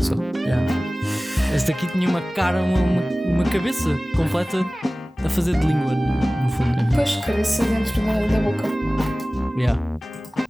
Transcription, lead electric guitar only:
0.36 D#5
0.71 C5
1.40 D#5
1.74 C5
2.08 A#4
2.43 D#5
3.47 C5
5.55 G5
6.93 F5
7.28 D#5
7.61 C5
10.39 C5

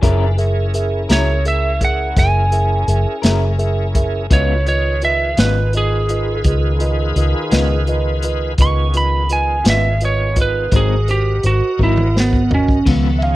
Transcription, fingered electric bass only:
0.03 F#1
1.10 C#2
2.16 F#1
2.88 F#1
3.24 F#1
4.31 C#2
5.38 G#1
6.44 C#2
7.16 C#2
7.52 C#2
8.58 C#2
9.65 G#1
10.72 G#1
11.44 G#1
11.79 G#1
12.86 C#2

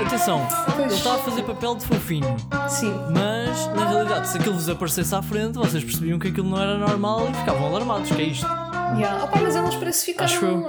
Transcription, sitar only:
0.05 F4
0.50 E4
0.65 D4
1.11 C4
1.27 B3
2.21 C4
2.51 C#4
3.46 D#4
3.75 F4
4.06 F#4
7.18 C4
7.33 A#3
7.50 C4
7.96 D4
8.11 D4
8.42 E4
8.73 F4
9.02 G4
9.33 A4

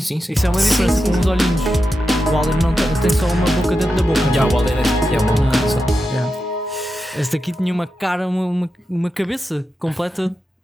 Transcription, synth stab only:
0.88 G#3 D#4 G#4
1.66 G#3 D#4 G#4
2.26 G#3 D#4 G#4
3.04 G#3 D#4 G#4
3.64 G#3 D#4 G#4
4.42 G#3 D#4 G#4
5.02 G#3 D#4 G#4
5.62 G#3 D#4 G#4
5.88 G#3 D#4 G#4

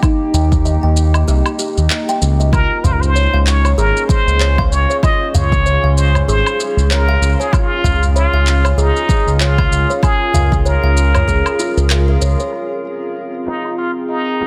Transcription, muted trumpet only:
2.53 A#4
2.84 C5
2.93 A#4
3.01 C5
3.47 C#5
3.78 A#4
4.09 C5
4.72 C#5
5.03 D#5
5.34 C#5
5.97 C5
6.28 C5
6.91 A#4
7.40 G#4
7.53 F4
8.15 F4
8.78 D#4
9.41 F4
10.03 G#4
10.66 A#4
13.47 D#4
13.78 F4
14.09 D#4

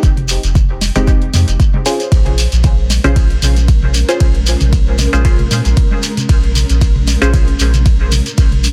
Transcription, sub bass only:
0.03 F1
0.43 F1
0.96 F1
1.34 F2
1.48 F1
2.12 A#1
2.52 A#1
3.04 A#1
3.42 A#1
4.20 A#1
4.61 A#1
5.13 A#1
5.51 A#2
5.65 A#1
6.29 A#1
6.69 A#1
7.22 A#1
7.60 A#1
8.38 A#1

